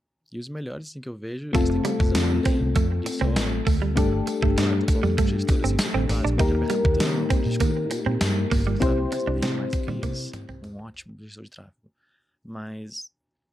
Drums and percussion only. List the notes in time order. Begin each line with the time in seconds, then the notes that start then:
1.55 kick, closed hi-hat, tambourine
1.85 closed hi-hat, tambourine
2.00 kick, tambourine
2.15 snare, closed hi-hat, tambourine
2.45 kick, closed hi-hat, tambourine
2.76 kick, closed hi-hat, tambourine
3.06 closed hi-hat, tambourine
3.21 tambourine
3.36 snare, closed hi-hat, tambourine
3.67 kick, open hi-hat, tambourine
3.97 kick, closed hi-hat, tambourine
4.27 closed hi-hat, tambourine
4.42 kick
4.58 snare, closed hi-hat, tambourine
4.88 kick, closed hi-hat, tambourine
5.03 tambourine
5.18 kick, closed hi-hat, tambourine
5.49 kick, closed hi-hat, tambourine
5.63 tambourine
5.79 snare, closed hi-hat, tambourine
6.09 open hi-hat, tambourine
6.39 kick, closed hi-hat, tambourine
6.70 closed hi-hat, tambourine
6.85 kick
7.00 snare, closed hi-hat, tambourine
7.30 kick, closed hi-hat, tambourine
7.45 tambourine
7.60 kick, closed hi-hat, tambourine
7.91 closed hi-hat, tambourine
8.21 snare, closed hi-hat, tambourine
8.51 kick, open hi-hat, tambourine
8.82 kick, closed hi-hat, tambourine
9.12 closed hi-hat, tambourine
9.42 snare, closed hi-hat, tambourine
9.73 kick, closed hi-hat, tambourine
9.88 tambourine
10.03 kick, closed hi-hat, high tom, tambourine
10.33 closed hi-hat, mid tom, tambourine
10.49 mid tom, tambourine
10.64 closed hi-hat, mid tom, tambourine
10.94 floor tom, open hi-hat, tambourine
11.09 floor tom